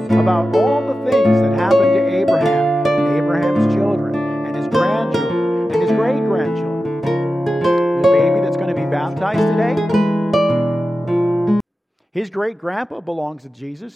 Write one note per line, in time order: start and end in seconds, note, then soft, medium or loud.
0.00 0.15 F3 medium
0.00 0.12 G4 soft
0.09 1.23 A2 medium
0.09 0.65 C#4 soft
0.09 1.25 F4 soft
0.09 0.53 A4 soft
0.09 1.08 B4 medium
0.54 1.09 A4 medium
0.66 1.82 C#4 medium
1.12 1.57 C#5 medium
1.25 2.40 A2 medium
1.25 2.38 F4 soft
1.58 1.66 C5 medium
1.71 2.26 C#5 medium
1.83 2.39 C#4 medium
2.28 2.43 E5 medium
2.40 4.71 D3 medium
2.40 2.96 D4 soft
2.40 3.55 F4 soft
2.40 3.39 A4 soft
2.46 2.83 F5 loud
2.85 3.98 D5 loud
2.98 4.12 D4 medium
3.43 4.73 C5 medium
3.55 4.71 A2 medium
3.55 4.53 F4 soft
4.14 4.69 D4 medium
4.54 4.70 F4 soft
4.71 5.29 D#3 medium
4.71 5.85 A#3 soft
4.71 5.86 C#4 soft
4.71 5.86 F#4 soft
4.71 5.13 C5 loud
5.14 5.71 A#4 medium
5.29 5.69 F3 medium
5.70 5.87 D#3 medium
5.70 7.05 A4 medium
5.87 6.44 D3 medium
5.87 7.01 A3 soft
5.87 7.04 C4 soft
5.87 7.04 E4 soft
6.45 6.85 E3 medium
6.85 7.03 D3 medium
7.03 7.61 C#3 medium
7.03 7.60 F3 soft
7.03 8.18 D#4 soft
7.03 7.22 A#4 medium
7.46 8.20 G#4 medium
7.61 9.16 F3 medium
7.61 8.03 C5 medium
8.04 9.36 C#5 medium
8.18 8.75 C#3 medium
8.18 9.32 D#4 soft
8.76 9.16 C#3 medium
9.16 9.33 D#3 medium
9.33 11.07 E3 medium
9.33 9.91 G#3 soft
9.33 10.49 D4 soft
9.33 9.77 E4 soft
9.38 9.76 A4 medium
9.77 9.84 G#4 medium
9.89 11.46 G#3 medium
9.89 9.93 A#4 medium
9.94 10.33 B4 medium
10.33 11.60 D5 medium
10.49 11.60 B2 medium
10.49 11.60 D4 soft
11.07 11.47 F3 medium
11.47 11.60 G#3 medium